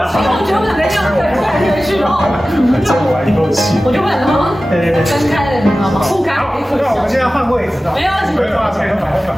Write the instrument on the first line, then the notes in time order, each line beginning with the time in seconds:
grand piano
0.14 G#2 C4 D#5 A#5
0.33 G#5
0.49 G#3 C4 D#4
0.70 G5
0.83 D#2 C5 D#5 G#5
1.03 A#5
1.18 G#3 C4 D#4
1.38 C6
1.52 A#2 D4 D5 F5 A#5
1.71 G5
1.86 G#3 A#3 D4
2.06 G#5
2.19 F2 D5 F5 G#5
2.39 F5
2.56 G#3 A#3 D4
2.75 G5
2.89 D#3 C5 D#5 G#5
3.08 F5
3.23 G#3 C4 D#4
3.44 G5
3.57 G#2 C5 D#5 G#5
3.76 G5
3.93 G#3 C4 D#4
4.12 F5
4.27 D#3 G4 C#5 D#5 G5
4.61 A#3 C#4 D#4 F5
4.94 A#2 C#5 D#5 G5
5.31 D2 D3
5.65 G#2 D#3 C4 D#4 G#4 C5 C6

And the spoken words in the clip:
我觉得我们两个要对来对去哦，很争我一口气。我就不想说对对对对分开了，你知道吗？互开好一，那我们现在换位置，没有什么没有啊，没有没有